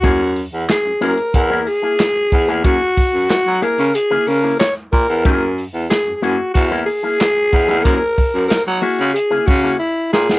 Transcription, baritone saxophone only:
\new Staff \with { instrumentName = "Baritone saxophone" } { \clef bass \time 4/4 \key fis \mixolydian \tempo 4 = 92 fis,8. e,16 r16 fis,16 fis,16 r16 e,8 r4 e,16 e,16 | fis,16 r8 fis,16 fis16 fis16 r16 cis16 r16 cis16 cis8 r8 ais,16 e,16 | fis,8. e,16 r16 fis,16 fis,16 r16 e,8 r4 e,16 e,16 | fis,16 r8 fis,16 fis16 fis16 r16 cis16 r16 cis16 cis8 r8 ais,16 e,16 | }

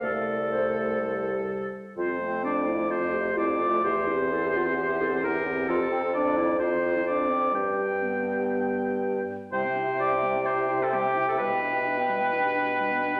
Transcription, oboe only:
\new Staff \with { instrumentName = "Oboe" } { \time 4/4 \key c \mixolydian \tempo 4 = 128 a'2.~ a'8 r8 | c''4 d''4 c''4 d''4 | c''2. bes'4 | \key c \major a'4 d''4 c''4 d''4 |
g''2.~ g''8 r8 | c''4 d''4 c''8. a'16 g'8. a'16 | b'1 | }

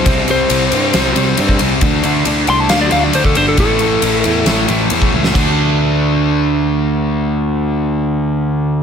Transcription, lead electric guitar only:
\new Staff \with { instrumentName = "Lead electric guitar" } { \time 4/4 \key a \dorian \tempo 4 = 136 c''8 c''2. r8 | r4. c'''16 a''16 f''16 d''16 f''16 d''16 c''16 a'16 c''16 a'16 | a'2 r2 | r1 |
r1 | }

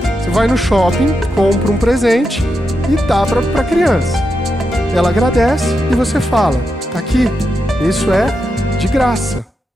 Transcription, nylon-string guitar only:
\new Staff \with { instrumentName = "Nylon-string guitar" } { \time 4/4 \key f \dorian \tempo 4 = 102 <c' ees' f' bes'>4. <c' ees' f' bes'>2~ <c' ees' f' bes'>8 | <bes d' ees' g'>4. <bes d' ees' g'>2~ <bes d' ees' g'>8 | <bes d' ees' g'>4. <bes c' ees' g'>2~ <bes c' ees' g'>8 | <bes d' f' g'>4. <bes d' f' g'>2~ <bes d' f' g'>8 | }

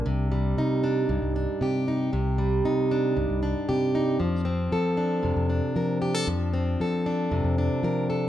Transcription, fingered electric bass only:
\new Staff \with { instrumentName = "Fingered electric bass" } { \clef bass \time 4/4 \key c \dorian \tempo 4 = 116 c,4 c4 c,16 c,8 r16 c4 | c,4 c4 c,16 c,8 r16 c4 | f,4 f4 f,16 f,8 r16 f4 | f,4 f4 f,16 f,8 r16 f4 | }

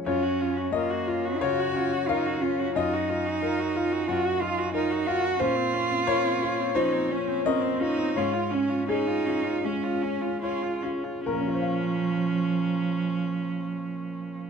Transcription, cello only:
\new Staff \with { instrumentName = "Cello" } { \time 4/4 \key bes \minor \tempo 4 = 87 des'4 bes4 ges'4 ees'8 des'8 | ees'2 ges'8 f'8 ees'8 ges'8 | f'2 ees'8 des'8 c'8 ees'8 | f'8 des'8 ees'4 des'4 f'8 r8 |
f1 | }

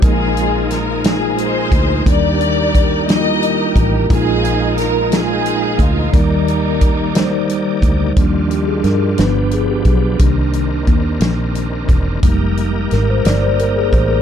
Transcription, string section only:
\new Staff \with { instrumentName = "String section" } { \time 6/8 \key ees \major \tempo 4. = 59 << { aes'4 bes'8 aes'8 c''4 | d''4. ees''4 r8 | aes'4 bes'8 aes'4 f'8 | ees'2~ ees'8 r8 |
r2. | r2. | r2. | } \\ { <ees' f'>4. r8 <ees' aes'>4 | <g' bes'>4. <g' bes'>4. | <ees' f'>4. <ees' f'>4. | <g bes>2~ <g bes>8 r8 |
r2. | r2. | r2. | } >> }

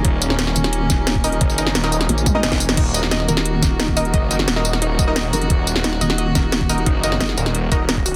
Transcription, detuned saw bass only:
\new Staff \with { instrumentName = "Detuned saw bass" } { \clef bass \time 4/4 \key ees \minor \tempo 4 = 176 ees,,4. r2 r8 | ges,,4 ees,,4 r4 f,,4 | ees,,4. r2 r8 | ges,,4 ees,,2~ ees,,8 r8 |
ees,,4. r2 r8 | ges,,4 r8 ees,,4 ees,,4. | }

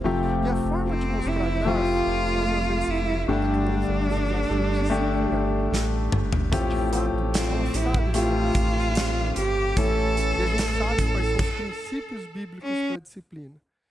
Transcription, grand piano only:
<<
  \new Staff \with { instrumentName = "Grand piano" } { \time 4/4 \key f \major \tempo 4 = 74 <f a g'>2 <f a g'>2 | <a d' g'>2 <a d' g'>2 | <f a g'>2 <a f' g'>2 | <cis' e' a'>2 r2 | }
  \new Staff \with { instrumentName = "Grand piano" } { \clef bass \time 4/4 \key f \major c4. r2 r8 | <g, d>4. r2 r8 | a,4. r2 r8 | <a, e>4. r2 r8 | }
>>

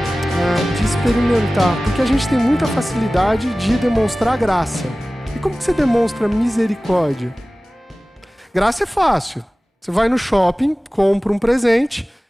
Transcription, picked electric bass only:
\new Staff \with { instrumentName = "Picked electric bass" } { \clef bass \time 4/4 \key g \dorian \tempo 4 = 114 f,,8. bes,,16 r16 g,,8 g,,16 g,,8 g,,8 g,,16 r16 aes,,16 r16 | a,,8 r16 e,8 r16 c,8 f,,8 r16 fis,,8 r16 g,,16 r16 | g,,8 r16 d,8 r16 c,8 d,8 r16 d,8 r16 d,16 r16 | r1 |
r1 | }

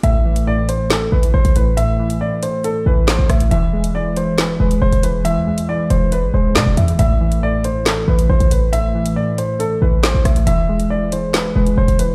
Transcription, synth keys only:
\new Staff \with { instrumentName = "Synth keys" } { \clef bass \time 4/4 \key a \minor \tempo 4 = 138 a,8 e8 a,8 a,4 e4 a,8 | a,8 e8 a,8 a,4 e4 a,8 | e8 gis8 e8 e4 gis4 e8 | e8 gis8 e8 e4 gis4 e8 |
a,8 e8 a,8 a,4 e4 a,8 | a,8 e8 a,8 a,4 e4 a,8 | e8 gis8 e8 e4 gis4 e8 | }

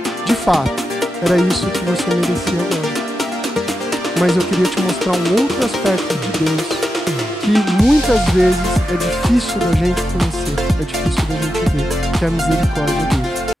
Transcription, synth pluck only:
\new Staff \with { instrumentName = "Synth pluck" } { \time 4/4 \key f \major \tempo 4 = 124 f'16 r16 bes'16 f'16 r16 bes'16 f'16 r16 bes'16 f'16 r16 bes'16 f'16 r16 bes'16 f'16 | r16 bes'16 f'16 r16 bes'16 f'16 r16 bes'16 f'16 r16 bes'16 f'16 r16 bes'16 f'16 r16 | bes'16 f'16 r16 bes'16 f'16 r16 bes'16 f'16 r16 bes'16 f'16 r16 bes'16 f'16 r16 bes'16 | f'16 r16 bes'16 f'16 r16 bes'16 f'16 r16 bes'16 f'16 f'16 f'16 r4 |
f'16 r16 f''16 f'16 r16 f''16 f'16 r16 f''16 f'16 r16 f''16 f'16 r16 f''16 f'16 | r16 f''16 f'16 r16 f''16 f'16 r16 f''16 f'16 r16 f''16 f'16 r16 f''16 f'16 r16 | f''16 f'16 r16 f''16 f'16 r16 f''16 f'16 r16 f''16 f'16 r16 f''16 f'16 r16 f''16 | }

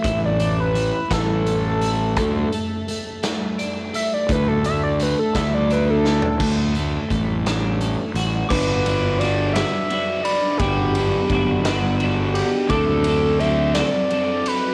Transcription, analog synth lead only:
\new Staff \with { instrumentName = "Analog synth lead" } { \time 6/8 \key g \major \tempo 4. = 57 e''16 d''8 b'8. a'4.~ | a'8 r2 e''16 d''16 | b'16 a'16 e''16 d''16 b'16 a'16 e''16 d''16 b'16 a'16 a'8 | r2. |
b'4 d''8 e''4 d''8 | g'4. r4 g'8 | a'4 e''8 d''4 b'8 | }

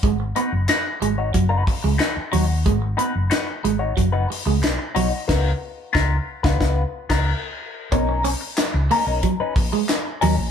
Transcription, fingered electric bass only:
\new Staff \with { instrumentName = "Fingered electric bass" } { \clef bass \time 4/4 \key gis \dorian \tempo 4 = 91 gis,,8 r16 fis,,16 r8 gis,,8 fis,,8 r16 cis,16 r8 dis,8 | gis,,8 r16 fis,,16 r8 gis,,8 fis,,8 r16 cis,16 b,,16 r16 b,,16 r16 | cis,8 r8 cis,8 r16 cis,16 cis,8 r16 cis,8 r8. | b,,8. r8 cis,16 r16 b,,16 r8 ais,,16 r8. dis,16 ais,,16 | }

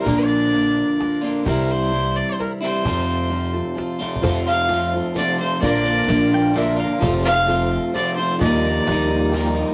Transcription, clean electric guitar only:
\new Staff \with { instrumentName = "Clean electric guitar" } { \time 3/4 \key f \major \tempo 4 = 129 <bes, d bes d' f'>2~ <bes, d bes d' f'>8 <bes, d bes d' f'>8 | <c e g c' e'>2~ <c e g c' e'>8 <c e g c' e'>8 | <f, c f a c' f'>2~ <f, c f a c' f'>8 <f, c f a c' f'>8 | <f, c f a c' f'>8 <f a c' f'>8 <f a c' f'>4 <f, c f a c' f'>8 <f a c' f'>8 |
<bes, d bes d' f'>8 <bes d' f'>8 <d bes d' f'>4 <bes, d bes d' f'>8 <bes d' f'>8 | <f, c f a c' f'>8 <f a c' f'>8 <f a c' f'>4 <f, c f a c' f'>8 <f a c' f'>8 | <ees f g ees' bes'>8 <g ees' bes'>8 <f g ees' bes'>4 <ees f g ees' bes'>8 <g ees' bes'>8 | }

